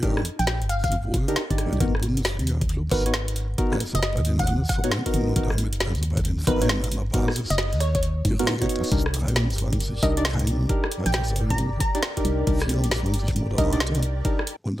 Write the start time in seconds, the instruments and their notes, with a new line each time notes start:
0.03 synth stab D4 D#4 G4 A#4, kick, closed hi-hat
0.17 cross-stick
0.25 open hi-hat
0.39 fm bass A#1, synth pluck G5, closed hi-hat
0.47 synth pluck G5, snare
0.62 fm bass G1, closed hi-hat
0.69 synth pluck F5, open hi-hat
0.84 synth pluck F5, kick, closed hi-hat
0.92 closed hi-hat
1.14 kick, open hi-hat
1.28 synth stab D4 D#4 G4 A#4, closed hi-hat
1.36 snare
1.50 fm bass G1, synth stab D4 D#4 G4 D5, kick, closed hi-hat
1.58 cross-stick, open hi-hat
1.73 fm bass C2, closed hi-hat
1.80 fm bass G#1, synth stab B3 D#4 F#4 A#4, kick, closed hi-hat
1.95 cross-stick
2.03 open hi-hat
2.17 fm bass F#1, closed hi-hat
2.25 snare
2.39 fm bass D#2, closed hi-hat
2.47 open hi-hat
2.61 kick, closed hi-hat
2.69 closed hi-hat
2.91 fm bass G#1, synth stab B3 D#4 F#4 A#4, synth pluck B4, kick, open hi-hat
3.06 synth stab B3 D#4 F#4 C#5, closed hi-hat
3.14 snare
3.28 closed hi-hat
3.36 open hi-hat
3.58 synth stab B3 D#4 F#4 A#4, kick, closed hi-hat
3.73 cross-stick
3.80 open hi-hat
3.95 fm bass F#1, synth pluck D#5, closed hi-hat
4.03 synth pluck D#5, snare
4.17 fm bass D#2, closed hi-hat
4.25 open hi-hat
4.39 synth pluck F#5, kick, closed hi-hat
4.47 closed hi-hat
4.69 synth pluck F#5, kick, open hi-hat
4.84 synth stab B3 D#4 F#4 C#5, closed hi-hat
4.92 snare
5.06 synth stab B3 D#4 F#4 A#4, kick, closed hi-hat
5.14 fm bass G#1, open hi-hat
5.36 fm bass G#1, synth stab B3 D#4 F#4 A#4, kick, closed hi-hat
5.50 cross-stick
5.58 open hi-hat
5.73 fm bass F#1, closed hi-hat
5.80 snare
5.95 fm bass D#2, closed hi-hat
6.03 open hi-hat
6.17 kick, closed hi-hat
6.25 closed hi-hat
6.47 fm bass G#1, synth stab B3 D#4 F#4 A#4, synth pluck B4, kick, open hi-hat
6.62 synth stab B3 D#4 F#4 C#5, closed hi-hat
6.69 snare
6.84 closed hi-hat
6.92 open hi-hat
7.14 synth stab B3 D#4 F#4 A#4, kick, closed hi-hat
7.28 cross-stick
7.36 open hi-hat
7.50 fm bass F#1, synth pluck D#5, closed hi-hat
7.58 synth pluck D#5, snare
7.73 fm bass D#2, closed hi-hat
7.80 synth pluck C#5, cross-stick, open hi-hat
7.95 synth pluck C#5, kick, closed hi-hat
8.03 closed hi-hat
8.25 fm bass G#2, kick, open hi-hat
8.39 synth stab B3 D#4 F#4 A#4, closed hi-hat
8.47 snare
8.62 synth stab B3 D#4 F#4 C#5, kick, closed hi-hat
8.69 open hi-hat
8.84 closed hi-hat
8.92 fm bass C2, synth stab D4 D#4 G4 A#4, string machine G4 A#4 D5, kick, closed hi-hat
9.06 cross-stick
9.14 open hi-hat
9.28 fm bass A#1, closed hi-hat
9.36 snare
9.50 fm bass G1, closed hi-hat
9.58 open hi-hat
9.73 kick, closed hi-hat
9.80 closed hi-hat
10.03 fm bass C2, synth stab D4 D#4 G4 A#4, synth pluck D#5, kick, open hi-hat
10.17 synth stab D4 D#4 G4 D5, closed hi-hat
10.25 snare
10.39 closed hi-hat
10.47 open hi-hat
10.69 synth stab D4 D#4 G4 A#4, kick, closed hi-hat
10.84 cross-stick
10.92 open hi-hat
11.06 fm bass A#1, synth pluck G5, closed hi-hat
11.14 synth pluck G5, snare
11.28 fm bass G1, closed hi-hat
11.36 open hi-hat
11.50 synth pluck A#5, kick, closed hi-hat
11.58 closed hi-hat
11.80 synth pluck A#5, kick, open hi-hat
11.95 synth stab D4 D#4 G4 D5, closed hi-hat
12.03 snare
12.17 synth stab D4 D#4 G4 A#4, kick, closed hi-hat
12.25 fm bass C2, open hi-hat
12.47 fm bass C2, synth stab D4 D#4 G4 A#4, kick, closed hi-hat
12.62 cross-stick
12.69 open hi-hat
12.84 fm bass A#1, closed hi-hat
12.91 snare
13.06 fm bass G1, closed hi-hat
13.14 open hi-hat
13.28 kick, closed hi-hat
13.36 closed hi-hat
13.58 fm bass C2, synth stab D4 D#4 G4 A#4, synth pluck D#5, kick, open hi-hat
13.73 synth stab D4 D#4 G4 D5, closed hi-hat
13.80 snare
13.95 closed hi-hat
14.03 open hi-hat
14.25 synth stab D4 D#4 G4 A#4, kick, closed hi-hat
14.39 cross-stick
14.47 open hi-hat